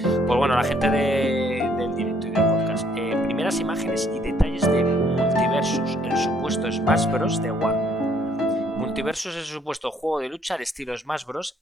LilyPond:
<<
  \new Staff \with { instrumentName = "Felt piano" } { \time 3/4 \key f \major \tempo 4 = 79 << { c''8. d''16 g''4 f''4 | e''4 cis''4 cis''8. r16 | d''8. e''16 a''4 g''4 | f''4 e''4 e''8. r16 | } \\ { a'4. r4. | cis''4. r4. | a'4. r4. | cis''4. r4. | } >> }
  \new Staff \with { instrumentName = "Felt piano" } { \time 3/4 \key f \major <f,, f,>8 c8 a8 c'8 f'8 a8 | <a,, a,>8 e8 cis'8 e'8 a'8 cis'8 | <f,, f,>8 c8 a8 c'8 f'8 a8 | <a,, a,>8 e8 a8 cis'8 e'8 a8 | }
>>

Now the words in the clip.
Pues bueno, la gente de- del directo y del podcast. Eh, primeras imágenes y detalles de Multiversus, el supuesto Smash Bros. de Warner. Multiversus es el supuesto juego de lucha al estilo Smash Bros.